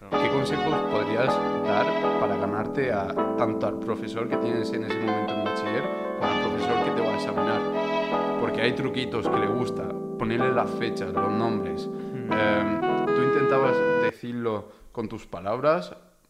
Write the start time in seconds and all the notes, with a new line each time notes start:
0.12 E1 E3 G#3 B3 D4 G#4 D5
0.50 F#4 F#5
0.70 E3 G#3 B3 D4 G#4
0.88 E4 E5
1.10 muted fingered electric bass stroke
1.26 G#1 E3 G#3 B3 D4 G#4 D5
1.64 E4 E5
2.02 E3 G#3 B3 D4 G#4
2.62 B1
2.79 E1
3.17 A1 G3 A3 B3 E4 A4
3.24 C4
4.15 muted fingered electric bass stroke
4.31 A1 G3 A3 C4 E4 A4
4.90 F#4 A4
5.08 A4 C5 F#5
5.28 C5 E5
5.46 A4 C5
5.66 F#4 A4 C5
5.84 D5
6.05 C5
6.21 E1 E3 G#3 B3 D4 G#4 D5
6.60 F#4 F#5
6.80 E3 G#3 B3 D4 G#4
6.98 E4 E5
7.19 muted fingered electric bass stroke
7.35 G#1 E3 G#3 B3 D4 G#4 D5
7.73 E4 E5
8.11 E3 G#3 B3 D4 G#4
8.71 B1
8.88 E1
9.25 A1 E3 G3 A3 C4 F#4
9.34 G4
10.23 muted fingered electric bass stroke
10.38 A1 E3 G3 A3 C4 G4
11.15 E3 G3 A3 B3 G4
11.23 C4
12.29 E1 D3 E3 G#3 B3 E4
12.82 F#4
12.87 D3 E3 G#3 B3 E4, muted fingered electric bass stroke
13.07 G#4
13.44 muted fingered electric bass stroke
13.63 G#1 D3 E3 G#3 B3 E4 B4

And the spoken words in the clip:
qué consejos podrías dar para ganarte a tanto al profesor que tienes en ese momento en bachiller como al profesor que te va a examinar? Porque hay truquitos que le gusta, ponerle las fechas, los nombres. Hmm. Em, tú intentabas decirlo con tus palabras